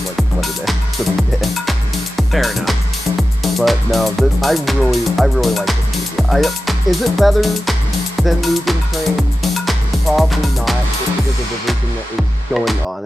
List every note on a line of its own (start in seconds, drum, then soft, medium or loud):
0.06 closed hi-hat medium
0.06 shaker medium
0.18 kick loud
0.18 closed hi-hat soft
0.18 shaker medium
0.31 high conga medium
0.31 low conga medium
0.31 shaker soft
0.43 open hi-hat loud
0.43 high woodblock medium
0.56 closed hi-hat medium
0.56 shaker medium
0.68 kick loud
0.68 clap loud
0.68 closed hi-hat medium
0.68 high conga medium
0.68 shaker medium
0.81 high woodblock medium
0.81 shaker soft
0.93 open hi-hat loud
1.06 closed hi-hat medium
1.06 high conga medium
1.06 shaker medium
1.18 kick loud
1.18 closed hi-hat soft
1.18 shaker medium
1.31 shaker soft
1.43 open hi-hat loud
1.43 high conga medium
1.56 closed hi-hat medium
1.56 high woodblock medium
1.56 shaker medium
1.68 kick loud
1.68 clap loud
1.68 closed hi-hat soft
1.68 shaker medium
1.81 low conga medium
1.81 shaker soft
1.93 open hi-hat loud
1.93 high conga medium
2.06 closed hi-hat medium
2.06 shaker medium
2.18 kick loud
2.18 open hi-hat medium
2.18 shaker medium
2.31 high conga medium
2.31 high woodblock medium
2.31 shaker soft
2.43 open hi-hat loud
2.43 high woodblock medium
2.56 closed hi-hat medium
2.56 low conga medium
2.56 shaker medium
2.68 kick loud
2.68 clap loud
2.68 closed hi-hat soft
2.68 high conga medium
2.68 shaker soft
2.82 shaker soft
2.93 open hi-hat loud
3.06 closed hi-hat medium
3.06 high conga medium
3.06 shaker medium
3.18 kick loud
3.18 closed hi-hat medium
3.18 shaker medium
3.32 shaker soft
3.44 open hi-hat loud
3.44 high conga medium
3.56 closed hi-hat medium
3.56 shaker medium
3.69 kick loud
3.69 clap loud
3.69 closed hi-hat soft
3.69 shaker medium
3.81 low conga medium
3.81 shaker soft
3.93 open hi-hat loud
3.93 high conga medium
4.06 closed hi-hat medium
4.06 shaker medium
4.18 kick loud
4.18 closed hi-hat medium
4.18 shaker medium
4.31 high conga medium
4.31 low conga medium
4.31 shaker soft
4.43 open hi-hat loud
4.43 high woodblock medium
4.56 closed hi-hat medium
4.56 shaker medium
4.68 kick loud
4.68 clap loud
4.68 closed hi-hat soft
4.68 high conga medium
4.68 shaker medium
4.82 high woodblock medium
4.82 shaker soft
4.93 open hi-hat loud
5.06 closed hi-hat medium
5.06 high conga medium
5.06 shaker medium
5.18 kick loud
5.18 closed hi-hat soft
5.18 shaker medium
5.31 shaker soft
5.43 open hi-hat medium
5.43 high conga medium
5.56 closed hi-hat medium
5.56 high woodblock medium
5.56 shaker medium
5.68 kick loud
5.68 clap loud
5.68 closed hi-hat soft
5.68 shaker medium
5.82 low conga medium
5.82 shaker soft
5.93 open hi-hat loud
5.93 high conga medium
6.06 closed hi-hat medium
6.06 shaker medium
6.18 kick loud
6.18 open hi-hat medium
6.18 shaker medium
6.31 high conga medium
6.31 high woodblock medium
6.31 shaker soft
6.43 open hi-hat loud
6.43 high woodblock medium
6.56 closed hi-hat medium
6.56 shaker medium
6.68 kick loud
6.68 clap loud
6.68 closed hi-hat medium
6.68 high conga medium
6.68 shaker medium
6.81 shaker soft
6.93 open hi-hat loud
7.06 closed hi-hat medium
7.06 high conga medium
7.06 shaker medium
7.18 kick loud
7.18 closed hi-hat medium
7.18 shaker medium
7.31 shaker soft
7.43 open hi-hat medium
7.43 high conga medium
7.56 closed hi-hat medium
7.56 shaker medium
7.68 kick loud
7.68 clap loud
7.68 closed hi-hat medium
7.68 shaker medium
7.81 low conga medium
7.81 shaker soft
7.93 open hi-hat loud
7.93 high conga medium
8.06 closed hi-hat medium
8.06 shaker medium
8.18 kick loud
8.18 closed hi-hat medium
8.18 shaker medium
8.31 high conga medium
8.31 low conga medium
8.31 shaker soft
8.43 open hi-hat loud
8.43 high woodblock medium
8.56 closed hi-hat medium
8.56 shaker medium
8.68 kick loud
8.68 clap loud
8.68 closed hi-hat medium
8.68 high conga medium
8.68 shaker medium
8.81 high woodblock medium
8.81 shaker soft
8.93 open hi-hat loud
9.06 closed hi-hat medium
9.06 high conga medium
9.06 shaker medium
9.19 kick loud
9.19 closed hi-hat medium
9.19 shaker medium
9.32 shaker soft
9.43 open hi-hat loud
9.43 high conga medium
9.56 closed hi-hat medium
9.56 high woodblock medium
9.56 shaker medium
9.68 kick loud
9.68 clap loud
9.68 closed hi-hat medium
9.68 shaker medium
9.81 low conga medium
9.81 shaker soft
9.93 kick medium
9.93 open hi-hat loud
9.93 high conga medium
10.06 closed hi-hat medium
10.06 shaker medium
10.18 kick loud
10.18 open hi-hat medium
10.18 shaker medium
10.31 clap soft
10.31 high conga loud
10.31 high woodblock medium
10.31 shaker soft
10.43 kick medium
10.43 open hi-hat loud
10.43 high woodblock medium
10.56 closed hi-hat medium
10.56 low conga medium
10.56 shaker medium
10.68 kick loud
10.68 clap loud
10.68 closed hi-hat medium
10.68 high conga medium
10.68 shaker medium
10.82 low conga medium
10.82 shaker soft
10.94 open hi-hat loud
11.06 closed hi-hat medium
11.06 high conga medium
11.06 shaker medium
11.19 kick loud
11.19 crash medium
11.68 kick loud
11.68 clap loud
12.19 kick loud
12.56 cross-stick medium
12.69 kick loud
12.69 clap loud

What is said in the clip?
what what it is that he did. Fair enough. But no, th- I really I really like this movie. I is it better than Mugen Train? Probably not, just because of everything that is going on